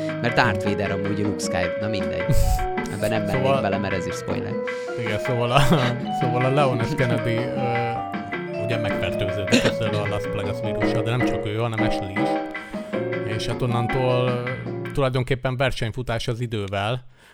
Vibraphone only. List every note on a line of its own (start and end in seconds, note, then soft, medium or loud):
0.00 0.31 D#5 medium
0.30 0.65 C#5 medium
0.87 0.95 B4 medium
1.07 1.41 A#4 medium
1.46 2.03 C#5 medium
2.04 2.38 C#5 medium
2.43 2.76 F#5 loud
2.99 3.37 D#5 loud
3.38 3.72 C#5 medium
3.95 4.03 B4 medium
4.16 4.50 A#4 medium
4.53 5.05 B4 medium
5.11 5.45 D#5 medium
5.49 5.83 D5 loud
6.05 6.40 F#5 loud
6.43 6.78 E5 medium
7.01 7.20 D#5 loud
7.21 7.59 C#5 medium
7.59 7.97 G5 loud
7.98 8.32 F5 medium
8.47 8.52 D5 medium
8.54 8.73 E5 loud
8.73 9.12 D5 loud
9.12 9.50 D#5 loud
9.49 9.84 C#5 loud
10.07 10.46 B4 medium
10.46 10.63 C#5 medium
10.64 10.81 D#5 medium
10.81 10.94 A#4 loud
10.81 10.94 C#5 loud
10.81 10.94 F5 loud
11.19 11.32 A#4 loud
11.19 11.33 C#5 loud
11.19 11.32 F5 loud
11.78 11.90 C#5 medium
11.78 11.90 D#5 medium
11.78 11.90 G5 loud
12.17 12.30 C#5 loud
12.17 12.29 D#5 medium
12.17 12.29 G5 loud